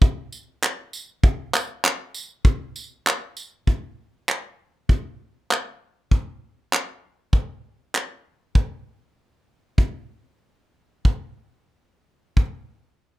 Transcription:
0.02 kick loud
0.32 tambourine medium
0.63 clap loud
0.93 tambourine medium
1.24 kick loud
1.54 clap loud
1.54 tambourine medium
1.84 clap loud
2.14 tambourine medium
2.45 kick loud
2.76 tambourine medium
3.07 clap loud
3.37 tambourine medium
3.67 kick medium
4.29 clap medium
4.89 kick medium
5.51 clap medium
6.11 kick medium
6.73 clap medium
7.33 kick medium
7.95 clap medium
8.55 kick loud
9.78 kick medium
11.05 kick medium
12.37 kick medium

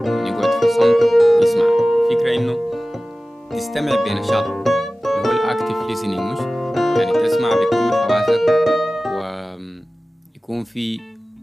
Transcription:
0.04 0.58 A#2 medium
0.04 0.98 A#3 medium
0.04 0.62 D4 soft
0.04 0.42 F4 soft
0.43 0.62 C#5 loud
0.62 1.16 F3 medium
0.62 0.82 A#4 loud
0.81 1.01 C#5 medium
0.99 3.51 A#3 soft
0.99 1.19 A#4 medium
1.19 1.74 F2 medium
1.19 1.39 G#4 loud
1.42 2.57 A#4 loud
1.57 3.90 F4 medium
1.79 2.32 F3 medium
2.37 2.90 A#2 medium
2.72 4.67 D4 soft
2.94 3.48 F3 medium
3.51 4.05 F2 medium
3.51 4.67 A#3 soft
3.91 4.10 C#5 medium
4.09 4.45 G#2 medium
4.29 4.48 C#5 medium
4.45 4.65 G2 medium
4.65 5.20 F2 medium
4.65 4.86 C#5 loud
5.03 5.23 A4 soft
5.03 5.24 C#5 medium
5.24 5.77 F3 medium
5.24 6.39 A4 loud
5.60 6.16 F4 soft
5.80 6.34 F2 medium
6.18 6.75 F4 soft
6.38 6.74 C3 medium
6.74 6.96 D3 medium
6.74 6.96 F4 medium
6.95 7.49 D#3 medium
6.95 7.15 A#4 medium
7.14 7.34 D#4 medium
7.32 7.53 A#4 medium
7.51 8.07 D#4 medium
7.51 7.71 C#5 loud
7.72 7.92 F4 loud
7.92 8.09 C#5 medium
8.09 8.64 A#2 medium
8.09 8.29 D#5 loud
8.28 8.48 A#4 medium
8.48 8.65 D#5 medium
8.66 9.21 D#4 medium
8.66 9.21 D#5 loud
9.05 9.21 G4 soft

